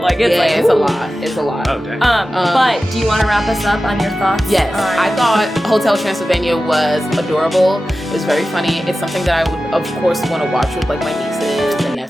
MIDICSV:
0, 0, Header, 1, 9, 480
1, 0, Start_track
1, 0, Key_signature, 3, "major"
1, 0, Tempo, 779221
1, 64, Time_signature, 4, 2, 24, 8
1, 7361, End_track
2, 0, Start_track
2, 0, Title_t, "Grand piano"
2, 0, Program_c, 0, 0
2, 0, Note_on_c, 0, 76, 88
2, 49, Note_on_c, 0, 74, 85
2, 68, Note_off_c, 0, 76, 0
2, 752, Note_off_c, 0, 74, 0
2, 1971, Note_on_c, 0, 80, 98
2, 1983, Note_on_c, 0, 68, 82
2, 2439, Note_off_c, 0, 68, 0
2, 2462, Note_on_c, 0, 78, 104
2, 2469, Note_on_c, 0, 66, 88
2, 2472, Note_off_c, 0, 80, 0
2, 2922, Note_off_c, 0, 66, 0
2, 2946, Note_on_c, 0, 76, 103
2, 2948, Note_on_c, 0, 64, 75
2, 2957, Note_off_c, 0, 78, 0
2, 3401, Note_off_c, 0, 64, 0
2, 3426, Note_on_c, 0, 61, 74
2, 3427, Note_on_c, 0, 73, 92
2, 3439, Note_off_c, 0, 76, 0
2, 3880, Note_off_c, 0, 61, 0
2, 3911, Note_on_c, 0, 71, 80
2, 3913, Note_on_c, 0, 59, 66
2, 3920, Note_off_c, 0, 73, 0
2, 5563, Note_off_c, 0, 71, 0
2, 5564, Note_off_c, 0, 59, 0
2, 5830, Note_on_c, 0, 80, 93
2, 5834, Note_on_c, 0, 68, 75
2, 6284, Note_off_c, 0, 68, 0
2, 6303, Note_on_c, 0, 78, 100
2, 6309, Note_on_c, 0, 66, 74
2, 6321, Note_off_c, 0, 80, 0
2, 6762, Note_off_c, 0, 66, 0
2, 6782, Note_on_c, 0, 76, 97
2, 6794, Note_on_c, 0, 64, 74
2, 6798, Note_off_c, 0, 78, 0
2, 7124, Note_off_c, 0, 64, 0
2, 7136, Note_on_c, 0, 74, 104
2, 7149, Note_on_c, 0, 62, 75
2, 7154, Note_off_c, 0, 76, 0
2, 7361, Note_off_c, 0, 62, 0
2, 7361, Note_off_c, 0, 74, 0
2, 7361, End_track
3, 0, Start_track
3, 0, Title_t, "Violin section"
3, 0, Program_c, 1, 48
3, 1978, Note_on_c, 1, 76, 95
3, 1980, Note_on_c, 1, 64, 94
3, 3876, Note_off_c, 1, 76, 0
3, 3877, Note_off_c, 1, 64, 0
3, 3893, Note_on_c, 1, 66, 84
3, 3895, Note_on_c, 1, 78, 96
3, 4839, Note_off_c, 1, 66, 0
3, 4840, Note_off_c, 1, 78, 0
3, 4860, Note_on_c, 1, 67, 85
3, 4860, Note_on_c, 1, 79, 94
3, 5803, Note_off_c, 1, 67, 0
3, 5803, Note_off_c, 1, 79, 0
3, 5818, Note_on_c, 1, 66, 94
3, 5821, Note_on_c, 1, 80, 99
3, 7361, Note_off_c, 1, 66, 0
3, 7361, Note_off_c, 1, 80, 0
3, 7361, End_track
4, 0, Start_track
4, 0, Title_t, "Upright piano"
4, 0, Program_c, 2, 0
4, 0, Control_c, 2, 64, 127
4, 0, Note_on_c, 2, 61, 69
4, 0, Note_on_c, 2, 69, 65
4, 0, Note_on_c, 2, 71, 70
4, 0, Note_on_c, 2, 73, 72
4, 59, Note_on_c, 2, 45, 58
4, 59, Note_on_c, 2, 62, 68
4, 60, Note_on_c, 2, 38, 59
4, 61, Note_on_c, 2, 65, 62
4, 64, Note_off_c, 2, 69, 0
4, 64, Note_on_c, 2, 69, 72
4, 73, Note_off_c, 2, 73, 0
4, 73, Control_c, 2, 64, 0
4, 76, Note_off_c, 2, 61, 0
4, 76, Note_off_c, 2, 71, 0
4, 191, Control_c, 2, 64, 127
4, 517, Note_off_c, 2, 62, 0
4, 518, Note_off_c, 2, 65, 0
4, 520, Note_off_c, 2, 69, 0
4, 541, Note_on_c, 2, 62, 64
4, 542, Note_on_c, 2, 65, 61
4, 544, Note_on_c, 2, 69, 72
4, 998, Note_off_c, 2, 62, 0
4, 999, Note_off_c, 2, 65, 0
4, 1000, Note_off_c, 2, 69, 0
4, 1026, Note_on_c, 2, 62, 83
4, 1027, Note_on_c, 2, 65, 72
4, 1030, Note_on_c, 2, 69, 85
4, 1481, Note_off_c, 2, 62, 0
4, 1482, Note_off_c, 2, 65, 0
4, 1483, Note_off_c, 2, 69, 0
4, 1495, Note_on_c, 2, 62, 76
4, 1500, Note_on_c, 2, 65, 76
4, 1501, Note_on_c, 2, 69, 91
4, 1955, Note_off_c, 2, 62, 0
4, 1957, Note_off_c, 2, 38, 0
4, 1957, Note_off_c, 2, 45, 0
4, 1958, Note_off_c, 2, 65, 0
4, 1958, Note_off_c, 2, 69, 0
4, 1984, Note_on_c, 2, 57, 77
4, 1985, Note_on_c, 2, 61, 64
4, 1987, Note_on_c, 2, 52, 66
4, 1987, Note_on_c, 2, 68, 78
4, 1988, Note_on_c, 2, 64, 69
4, 1990, Note_on_c, 2, 45, 62
4, 1991, Control_c, 2, 64, 0
4, 2101, Control_c, 2, 64, 127
4, 2440, Note_off_c, 2, 57, 0
4, 2440, Note_off_c, 2, 61, 0
4, 2441, Note_off_c, 2, 68, 0
4, 2442, Note_off_c, 2, 64, 0
4, 2467, Note_on_c, 2, 57, 72
4, 2467, Note_on_c, 2, 61, 65
4, 2467, Note_on_c, 2, 68, 77
4, 2469, Note_on_c, 2, 64, 69
4, 2921, Note_off_c, 2, 61, 0
4, 2922, Note_off_c, 2, 57, 0
4, 2922, Note_off_c, 2, 64, 0
4, 2922, Note_off_c, 2, 68, 0
4, 2941, Note_on_c, 2, 61, 68
4, 2942, Note_on_c, 2, 57, 76
4, 2943, Note_on_c, 2, 64, 68
4, 2948, Note_on_c, 2, 71, 83
4, 3398, Note_off_c, 2, 61, 0
4, 3399, Note_off_c, 2, 57, 0
4, 3400, Note_off_c, 2, 64, 0
4, 3402, Note_off_c, 2, 71, 0
4, 3419, Note_on_c, 2, 61, 68
4, 3420, Note_on_c, 2, 57, 76
4, 3424, Note_on_c, 2, 64, 68
4, 3425, Note_on_c, 2, 68, 86
4, 3877, Note_off_c, 2, 61, 0
4, 3878, Note_off_c, 2, 57, 0
4, 3880, Note_off_c, 2, 64, 0
4, 3881, Note_off_c, 2, 52, 0
4, 3881, Note_off_c, 2, 68, 0
4, 3882, Note_off_c, 2, 45, 0
4, 3898, Note_on_c, 2, 55, 79
4, 3899, Note_on_c, 2, 59, 62
4, 3900, Note_on_c, 2, 43, 69
4, 3901, Note_on_c, 2, 50, 62
4, 3901, Note_on_c, 2, 66, 82
4, 3903, Note_on_c, 2, 62, 69
4, 3911, Control_c, 2, 64, 0
4, 4021, Control_c, 2, 64, 127
4, 4357, Note_off_c, 2, 55, 0
4, 4357, Note_off_c, 2, 59, 0
4, 4358, Note_off_c, 2, 66, 0
4, 4359, Note_off_c, 2, 62, 0
4, 4376, Note_on_c, 2, 55, 71
4, 4377, Note_on_c, 2, 62, 71
4, 4379, Note_on_c, 2, 66, 80
4, 4381, Note_on_c, 2, 59, 67
4, 4836, Note_off_c, 2, 55, 0
4, 4837, Note_off_c, 2, 62, 0
4, 4837, Note_off_c, 2, 66, 0
4, 4838, Note_off_c, 2, 59, 0
4, 4862, Note_on_c, 2, 55, 92
4, 4862, Note_on_c, 2, 62, 81
4, 4864, Note_on_c, 2, 64, 92
4, 4865, Note_on_c, 2, 59, 84
4, 5319, Note_off_c, 2, 55, 0
4, 5319, Note_off_c, 2, 62, 0
4, 5320, Note_off_c, 2, 59, 0
4, 5320, Note_off_c, 2, 64, 0
4, 5345, Note_on_c, 2, 55, 85
4, 5347, Note_on_c, 2, 59, 80
4, 5347, Note_on_c, 2, 62, 83
4, 5348, Note_on_c, 2, 67, 100
4, 5797, Note_off_c, 2, 43, 0
4, 5798, Note_off_c, 2, 50, 0
4, 5801, Note_off_c, 2, 55, 0
4, 5801, Note_off_c, 2, 59, 0
4, 5801, Note_off_c, 2, 62, 0
4, 5802, Note_off_c, 2, 67, 0
4, 5820, Note_on_c, 2, 57, 73
4, 5821, Note_on_c, 2, 59, 69
4, 5823, Note_on_c, 2, 38, 61
4, 5825, Note_on_c, 2, 62, 67
4, 5825, Note_on_c, 2, 66, 82
4, 5826, Note_on_c, 2, 45, 66
4, 5831, Control_c, 2, 64, 0
4, 5922, Control_c, 2, 64, 127
4, 6278, Note_off_c, 2, 57, 0
4, 6278, Note_off_c, 2, 59, 0
4, 6281, Note_off_c, 2, 62, 0
4, 6281, Note_off_c, 2, 66, 0
4, 6301, Note_on_c, 2, 57, 75
4, 6305, Note_on_c, 2, 59, 74
4, 6306, Note_on_c, 2, 62, 66
4, 6308, Note_on_c, 2, 69, 84
4, 6759, Note_off_c, 2, 57, 0
4, 6760, Note_off_c, 2, 59, 0
4, 6761, Note_off_c, 2, 62, 0
4, 6762, Note_off_c, 2, 69, 0
4, 6779, Note_on_c, 2, 57, 77
4, 6780, Note_on_c, 2, 59, 67
4, 6781, Note_on_c, 2, 62, 67
4, 6784, Note_on_c, 2, 65, 68
4, 6822, Note_on_c, 2, 66, 82
4, 6824, Note_off_c, 2, 65, 0
4, 7237, Note_off_c, 2, 57, 0
4, 7238, Note_off_c, 2, 59, 0
4, 7239, Note_off_c, 2, 62, 0
4, 7259, Note_off_c, 2, 66, 0
4, 7263, Note_on_c, 2, 57, 78
4, 7265, Note_on_c, 2, 59, 71
4, 7267, Note_on_c, 2, 62, 75
4, 7269, Note_on_c, 2, 66, 82
4, 7361, Note_off_c, 2, 38, 0
4, 7361, Note_off_c, 2, 45, 0
4, 7361, Note_off_c, 2, 57, 0
4, 7361, Note_off_c, 2, 59, 0
4, 7361, Note_off_c, 2, 62, 0
4, 7361, Note_off_c, 2, 66, 0
4, 7361, End_track
5, 0, Start_track
5, 0, Title_t, "Analog synth pad"
5, 0, Program_c, 3, 89
5, 0, Note_on_c, 3, 69, 82
5, 58, Note_on_c, 3, 50, 71
5, 59, Note_on_c, 3, 65, 72
5, 63, Note_on_c, 3, 57, 67
5, 1957, Note_off_c, 3, 69, 0
5, 1962, Note_off_c, 3, 50, 0
5, 1962, Note_off_c, 3, 65, 0
5, 1964, Note_off_c, 3, 57, 0
5, 1977, Note_on_c, 3, 68, 87
5, 1978, Note_on_c, 3, 64, 69
5, 1979, Note_on_c, 3, 49, 83
5, 1979, Note_on_c, 3, 61, 75
5, 3881, Note_off_c, 3, 64, 0
5, 3881, Note_off_c, 3, 68, 0
5, 3882, Note_off_c, 3, 49, 0
5, 3882, Note_off_c, 3, 61, 0
5, 3897, Note_on_c, 3, 71, 87
5, 3900, Note_on_c, 3, 55, 73
5, 3901, Note_on_c, 3, 50, 83
5, 5801, Note_off_c, 3, 71, 0
5, 5803, Note_off_c, 3, 55, 0
5, 5824, Note_on_c, 3, 57, 77
5, 5826, Note_on_c, 3, 71, 97
5, 7361, Note_off_c, 3, 50, 0
5, 7361, Note_off_c, 3, 57, 0
5, 7361, Note_off_c, 3, 71, 0
5, 7361, End_track
6, 0, Start_track
6, 0, Title_t, "Steel-string acoustic guitar"
6, 0, Program_c, 4, 25
6, 0, Note_on_c, 4, 61, 82
6, 0, Note_on_c, 4, 64, 78
6, 53, Note_on_c, 4, 50, 78
6, 64, Note_on_c, 4, 57, 80
6, 70, Note_off_c, 4, 61, 0
6, 74, Note_off_c, 4, 64, 0
6, 77, Note_on_c, 4, 62, 69
6, 85, Note_on_c, 4, 65, 78
6, 1006, Note_off_c, 4, 50, 0
6, 1013, Note_on_c, 4, 50, 91
6, 1023, Note_off_c, 4, 57, 0
6, 1025, Note_on_c, 4, 57, 86
6, 1028, Note_off_c, 4, 62, 0
6, 1034, Note_off_c, 4, 65, 0
6, 1035, Note_on_c, 4, 62, 93
6, 1045, Note_on_c, 4, 65, 91
6, 1971, Note_on_c, 4, 45, 83
6, 1979, Note_off_c, 4, 50, 0
6, 1982, Note_on_c, 4, 52, 81
6, 1986, Note_off_c, 4, 57, 0
6, 1989, Note_off_c, 4, 62, 0
6, 1989, Note_on_c, 4, 56, 88
6, 1995, Note_off_c, 4, 65, 0
6, 1997, Note_on_c, 4, 61, 78
6, 2006, Note_on_c, 4, 64, 84
6, 2930, Note_off_c, 4, 52, 0
6, 2937, Note_off_c, 4, 56, 0
6, 2937, Note_on_c, 4, 52, 60
6, 2938, Note_off_c, 4, 45, 0
6, 2945, Note_on_c, 4, 56, 67
6, 2946, Note_off_c, 4, 61, 0
6, 2951, Note_off_c, 4, 64, 0
6, 2953, Note_on_c, 4, 61, 67
6, 2959, Note_on_c, 4, 64, 67
6, 3408, Note_off_c, 4, 52, 0
6, 3416, Note_on_c, 4, 52, 55
6, 3417, Note_off_c, 4, 56, 0
6, 3424, Note_off_c, 4, 61, 0
6, 3424, Note_on_c, 4, 56, 63
6, 3429, Note_off_c, 4, 64, 0
6, 3431, Note_on_c, 4, 61, 62
6, 3437, Note_on_c, 4, 64, 68
6, 3894, Note_off_c, 4, 52, 0
6, 3897, Note_on_c, 4, 55, 81
6, 3904, Note_off_c, 4, 56, 0
6, 3908, Note_off_c, 4, 61, 0
6, 3908, Note_on_c, 4, 59, 89
6, 3910, Note_off_c, 4, 64, 0
6, 3918, Note_on_c, 4, 62, 80
6, 3927, Note_on_c, 4, 66, 88
6, 4848, Note_off_c, 4, 55, 0
6, 4855, Note_on_c, 4, 55, 71
6, 4860, Note_off_c, 4, 59, 0
6, 4863, Note_on_c, 4, 59, 78
6, 4867, Note_off_c, 4, 62, 0
6, 4869, Note_on_c, 4, 62, 72
6, 5326, Note_off_c, 4, 55, 0
6, 5333, Note_on_c, 4, 55, 70
6, 5338, Note_off_c, 4, 59, 0
6, 5341, Note_on_c, 4, 59, 74
6, 5345, Note_off_c, 4, 62, 0
6, 5347, Note_on_c, 4, 62, 72
6, 5352, Note_off_c, 4, 66, 0
6, 5818, Note_on_c, 4, 50, 80
6, 5819, Note_off_c, 4, 55, 0
6, 5824, Note_off_c, 4, 59, 0
6, 5824, Note_on_c, 4, 54, 78
6, 5826, Note_off_c, 4, 62, 0
6, 5826, Note_on_c, 4, 57, 82
6, 5828, Note_on_c, 4, 59, 79
6, 5834, Note_on_c, 4, 66, 92
6, 6536, Note_off_c, 4, 66, 0
6, 6539, Note_on_c, 4, 66, 62
6, 6541, Note_off_c, 4, 50, 0
6, 6544, Note_off_c, 4, 59, 0
6, 6551, Note_on_c, 4, 59, 49
6, 6556, Note_off_c, 4, 57, 0
6, 6559, Note_on_c, 4, 57, 48
6, 6775, Note_off_c, 4, 54, 0
6, 6778, Note_on_c, 4, 54, 66
6, 6780, Note_off_c, 4, 57, 0
6, 6781, Note_off_c, 4, 66, 0
6, 6786, Note_off_c, 4, 59, 0
6, 6787, Note_on_c, 4, 57, 63
6, 6794, Note_on_c, 4, 59, 68
6, 6799, Note_on_c, 4, 66, 70
6, 7257, Note_off_c, 4, 54, 0
6, 7259, Note_on_c, 4, 54, 63
6, 7266, Note_off_c, 4, 57, 0
6, 7267, Note_off_c, 4, 59, 0
6, 7269, Note_on_c, 4, 57, 64
6, 7275, Note_on_c, 4, 59, 66
6, 7278, Note_off_c, 4, 66, 0
6, 7281, Note_on_c, 4, 66, 67
6, 7361, Note_off_c, 4, 54, 0
6, 7361, Note_off_c, 4, 57, 0
6, 7361, Note_off_c, 4, 59, 0
6, 7361, Note_off_c, 4, 66, 0
6, 7361, End_track
7, 0, Start_track
7, 0, Title_t, "Impact"
7, 0, Program_c, 5, 103
7, 1981, Note_on_c, 5, 60, 83
7, 3903, Note_off_c, 5, 60, 0
7, 7361, End_track
8, 0, Start_track
8, 0, Title_t, "Reverse cymbal"
8, 0, Program_c, 6, 119
8, 1021, Note_on_c, 6, 60, 69
8, 1982, Note_off_c, 6, 60, 0
8, 7361, End_track
9, 0, Start_track
9, 0, Title_t, "Drums"
9, 55, Note_on_c, 9, 42, 76
9, 60, Note_on_c, 9, 36, 98
9, 117, Note_off_c, 9, 42, 0
9, 121, Note_off_c, 9, 36, 0
9, 297, Note_on_c, 9, 42, 76
9, 358, Note_off_c, 9, 42, 0
9, 539, Note_on_c, 9, 42, 88
9, 543, Note_on_c, 9, 38, 106
9, 600, Note_off_c, 9, 42, 0
9, 604, Note_off_c, 9, 38, 0
9, 776, Note_on_c, 9, 42, 75
9, 838, Note_off_c, 9, 42, 0
9, 1015, Note_on_c, 9, 42, 77
9, 1017, Note_on_c, 9, 36, 81
9, 1077, Note_off_c, 9, 42, 0
9, 1079, Note_off_c, 9, 36, 0
9, 1257, Note_on_c, 9, 36, 86
9, 1257, Note_on_c, 9, 42, 66
9, 1319, Note_off_c, 9, 36, 0
9, 1319, Note_off_c, 9, 42, 0
9, 1503, Note_on_c, 9, 38, 52
9, 1565, Note_off_c, 9, 38, 0
9, 1737, Note_on_c, 9, 45, 86
9, 1798, Note_off_c, 9, 45, 0
9, 1860, Note_on_c, 9, 43, 81
9, 1921, Note_off_c, 9, 43, 0
9, 1978, Note_on_c, 9, 49, 103
9, 1981, Note_on_c, 9, 36, 118
9, 2039, Note_off_c, 9, 49, 0
9, 2042, Note_off_c, 9, 36, 0
9, 2217, Note_on_c, 9, 46, 86
9, 2220, Note_on_c, 9, 44, 61
9, 2279, Note_off_c, 9, 46, 0
9, 2282, Note_off_c, 9, 44, 0
9, 2461, Note_on_c, 9, 44, 66
9, 2461, Note_on_c, 9, 46, 93
9, 2465, Note_on_c, 9, 38, 127
9, 2523, Note_off_c, 9, 44, 0
9, 2523, Note_off_c, 9, 46, 0
9, 2526, Note_off_c, 9, 38, 0
9, 2701, Note_on_c, 9, 46, 80
9, 2702, Note_on_c, 9, 44, 69
9, 2704, Note_on_c, 9, 36, 94
9, 2762, Note_off_c, 9, 46, 0
9, 2764, Note_off_c, 9, 44, 0
9, 2765, Note_off_c, 9, 36, 0
9, 2823, Note_on_c, 9, 36, 100
9, 2885, Note_off_c, 9, 36, 0
9, 2943, Note_on_c, 9, 44, 66
9, 2943, Note_on_c, 9, 46, 83
9, 3005, Note_off_c, 9, 44, 0
9, 3005, Note_off_c, 9, 46, 0
9, 3183, Note_on_c, 9, 44, 70
9, 3185, Note_on_c, 9, 46, 76
9, 3245, Note_off_c, 9, 44, 0
9, 3247, Note_off_c, 9, 46, 0
9, 3420, Note_on_c, 9, 46, 97
9, 3421, Note_on_c, 9, 44, 66
9, 3426, Note_on_c, 9, 38, 107
9, 3482, Note_off_c, 9, 46, 0
9, 3483, Note_off_c, 9, 44, 0
9, 3487, Note_off_c, 9, 38, 0
9, 3664, Note_on_c, 9, 44, 69
9, 3665, Note_on_c, 9, 46, 84
9, 3725, Note_off_c, 9, 44, 0
9, 3727, Note_off_c, 9, 46, 0
9, 3902, Note_on_c, 9, 44, 69
9, 3902, Note_on_c, 9, 46, 89
9, 3903, Note_on_c, 9, 36, 114
9, 3964, Note_off_c, 9, 44, 0
9, 3964, Note_off_c, 9, 46, 0
9, 3965, Note_off_c, 9, 36, 0
9, 4141, Note_on_c, 9, 46, 82
9, 4144, Note_on_c, 9, 44, 65
9, 4203, Note_off_c, 9, 46, 0
9, 4206, Note_off_c, 9, 44, 0
9, 4386, Note_on_c, 9, 46, 96
9, 4387, Note_on_c, 9, 44, 72
9, 4390, Note_on_c, 9, 38, 120
9, 4448, Note_off_c, 9, 44, 0
9, 4448, Note_off_c, 9, 46, 0
9, 4452, Note_off_c, 9, 38, 0
9, 4627, Note_on_c, 9, 46, 84
9, 4628, Note_on_c, 9, 44, 75
9, 4688, Note_off_c, 9, 46, 0
9, 4690, Note_off_c, 9, 44, 0
9, 4863, Note_on_c, 9, 36, 98
9, 4866, Note_on_c, 9, 44, 62
9, 4866, Note_on_c, 9, 46, 87
9, 4925, Note_off_c, 9, 36, 0
9, 4927, Note_off_c, 9, 44, 0
9, 4927, Note_off_c, 9, 46, 0
9, 5107, Note_on_c, 9, 44, 68
9, 5108, Note_on_c, 9, 46, 76
9, 5168, Note_off_c, 9, 44, 0
9, 5170, Note_off_c, 9, 46, 0
9, 5345, Note_on_c, 9, 46, 91
9, 5346, Note_on_c, 9, 44, 62
9, 5350, Note_on_c, 9, 38, 115
9, 5407, Note_off_c, 9, 44, 0
9, 5407, Note_off_c, 9, 46, 0
9, 5412, Note_off_c, 9, 38, 0
9, 5588, Note_on_c, 9, 44, 68
9, 5590, Note_on_c, 9, 46, 91
9, 5649, Note_off_c, 9, 44, 0
9, 5651, Note_off_c, 9, 46, 0
9, 5705, Note_on_c, 9, 36, 99
9, 5767, Note_off_c, 9, 36, 0
9, 5826, Note_on_c, 9, 36, 124
9, 5827, Note_on_c, 9, 44, 69
9, 5827, Note_on_c, 9, 46, 88
9, 5888, Note_off_c, 9, 36, 0
9, 5888, Note_off_c, 9, 44, 0
9, 5888, Note_off_c, 9, 46, 0
9, 6065, Note_on_c, 9, 46, 90
9, 6068, Note_on_c, 9, 44, 69
9, 6127, Note_off_c, 9, 46, 0
9, 6130, Note_off_c, 9, 44, 0
9, 6303, Note_on_c, 9, 44, 69
9, 6303, Note_on_c, 9, 46, 98
9, 6307, Note_on_c, 9, 38, 122
9, 6364, Note_off_c, 9, 46, 0
9, 6365, Note_off_c, 9, 44, 0
9, 6368, Note_off_c, 9, 38, 0
9, 6544, Note_on_c, 9, 46, 81
9, 6546, Note_on_c, 9, 36, 91
9, 6546, Note_on_c, 9, 44, 67
9, 6606, Note_off_c, 9, 46, 0
9, 6607, Note_off_c, 9, 44, 0
9, 6608, Note_off_c, 9, 36, 0
9, 6665, Note_on_c, 9, 36, 98
9, 6727, Note_off_c, 9, 36, 0
9, 6786, Note_on_c, 9, 44, 66
9, 6786, Note_on_c, 9, 46, 88
9, 6847, Note_off_c, 9, 44, 0
9, 6847, Note_off_c, 9, 46, 0
9, 7024, Note_on_c, 9, 44, 68
9, 7025, Note_on_c, 9, 46, 76
9, 7085, Note_off_c, 9, 44, 0
9, 7087, Note_off_c, 9, 46, 0
9, 7260, Note_on_c, 9, 44, 68
9, 7260, Note_on_c, 9, 46, 102
9, 7265, Note_on_c, 9, 38, 109
9, 7321, Note_off_c, 9, 46, 0
9, 7322, Note_off_c, 9, 44, 0
9, 7327, Note_off_c, 9, 38, 0
9, 7361, End_track
0, 0, End_of_file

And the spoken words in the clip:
Like it's yeah, like it's a lot. It's a lot. oh dang. Um, Um, but do you want to wrap us up on your thoughts? Yes, I thought Hotel Transylvania was adorable. It was very funny. It's something that I would, of course, want to watch with like my nieces and Yes.